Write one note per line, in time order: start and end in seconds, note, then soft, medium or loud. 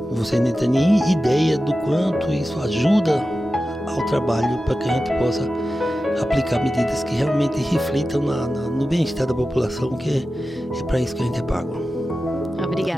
0.00 0.75 E2 soft
0.00 0.80 E3 soft
0.00 0.10 G#3 soft
0.00 0.22 E4 soft
0.00 0.80 B4 medium
0.10 0.28 G#3 soft
0.22 0.39 E4 soft
0.32 0.44 D#4 soft
0.32 0.55 C#5 medium
0.44 0.62 E4 soft
0.54 0.74 G#3 soft
0.54 0.78 D#5 medium
0.66 0.78 E4 soft
0.75 2.12 E2 soft
0.75 1.00 E5 medium
0.90 1.08 E4 soft
1.01 1.20 G#3 soft
1.01 1.24 G#5 medium
1.14 1.32 E4 soft
1.24 1.44 G#3 soft
1.24 1.71 F#5 medium
1.39 1.56 E4 soft
1.49 1.67 G#3 soft
1.61 1.78 E4 soft
1.71 1.83 D#4 soft
1.71 1.93 E5 medium
1.83 2.01 E4 soft
1.92 2.11 G#3 soft
1.92 2.15 D#5 medium
2.05 2.23 E4 soft
2.13 3.50 E2 medium
2.13 2.84 C#5 medium
2.28 2.46 G#3 soft
2.39 2.58 E3 soft
2.49 2.69 E4 soft
2.64 2.82 G#3 medium
2.75 2.93 E4 soft
2.85 3.04 G#3 soft
2.85 3.08 E5 medium
2.98 3.16 E4 soft
3.08 3.21 D#4 soft
3.08 3.54 F#5 medium
3.21 3.39 E4 soft
3.30 3.49 G#3 soft
3.43 3.54 E4 soft
3.54 4.87 E2 medium
3.54 3.99 G#5 medium
3.67 3.84 E4 medium
3.80 3.97 G#3 soft
3.89 4.07 E4 soft
3.99 4.19 G#3 medium
3.99 4.45 B5 medium
4.12 4.30 E4 soft
4.23 4.41 G#3 medium
4.36 4.53 E4 medium
4.43 4.56 D#4 medium
4.43 4.90 G#5 loud
4.57 4.75 E4 soft
4.67 4.86 G#3 medium
4.80 4.98 E4 medium
4.89 6.27 E2 medium
4.89 5.13 F#5 loud
5.01 5.20 G#3 medium
5.10 5.31 E3 medium
5.10 5.59 E5 medium
5.24 5.43 E4 medium
5.35 5.55 G#3 medium
5.49 5.68 E4 medium
5.59 5.79 G#3 medium
5.70 5.90 E4 medium
5.80 5.95 D#4 soft
5.80 6.06 B4 medium
5.96 6.15 E4 medium
6.04 6.26 G#3 medium
6.04 6.29 C#5 medium
6.19 6.31 E4 medium
6.30 7.72 E2 medium
6.30 6.54 E5 loud
6.43 6.62 E4 medium
6.54 6.74 G#3 medium
6.54 6.78 F#5 medium
6.67 6.86 E4 soft
6.77 6.98 G#3 medium
6.77 7.26 E5 medium
6.92 7.10 E4 medium
7.04 7.23 G#3 medium
7.18 7.35 E4 medium
7.27 7.40 D#4 soft
7.27 7.76 D#5 medium
7.41 7.60 E4 medium
7.53 7.72 G#3 soft
7.64 7.84 E4 medium
7.75 9.25 E2 medium
7.75 8.78 C#5 medium
7.89 8.09 G#3 soft
8.02 8.23 E3 soft
8.15 8.36 E4 soft
8.26 8.47 G#3 medium
8.39 8.60 E4 soft
8.50 8.72 G#3 soft
8.65 8.86 E4 soft
8.78 8.91 D#4 soft
8.90 9.11 E4 soft
9.04 9.24 G#3 soft
9.17 9.29 E4 medium
9.27 10.67 E2 soft
9.27 9.53 B5 soft
9.40 9.59 E3 soft
9.44 9.70 E5 soft
9.60 9.85 G#4 soft
9.64 9.83 G#3 soft
9.76 9.95 B2 soft
9.76 10.02 B5 soft
9.89 10.08 E3 soft
9.89 10.17 E5 soft
10.06 10.32 G#4 soft
10.12 10.50 G#3 soft
10.24 10.40 A4 soft
10.36 10.55 E3 soft
10.36 10.64 G#4 soft
10.55 10.78 G#3 soft
10.55 10.81 B3 soft
10.70 12.06 E2 soft
10.70 10.96 B5 soft
10.83 11.01 E3 soft
10.87 11.11 E5 soft
11.01 11.26 G#4 soft
11.06 11.25 G#3 soft
11.19 11.37 B2 soft
11.19 11.43 B5 soft
11.30 11.48 E3 soft
11.30 11.58 E5 soft
11.48 11.89 G#3 soft
11.48 11.73 G#4 soft
11.64 11.79 A4 soft
11.73 11.93 E3 soft
11.78 12.04 G#4 soft
11.94 12.10 G#3 soft
11.94 12.10 B3 soft
12.10 12.88 E2 medium
12.10 12.35 C#6 soft
12.23 12.41 E3 soft
12.23 12.51 E5 soft
12.33 12.52 C#4 soft
12.41 12.66 G#4 soft
12.45 12.64 G#3 soft
12.58 12.77 C#3 soft
12.58 12.83 C#6 medium
12.69 12.88 E3 soft
12.74 12.88 E5 soft
12.82 12.88 C#4 soft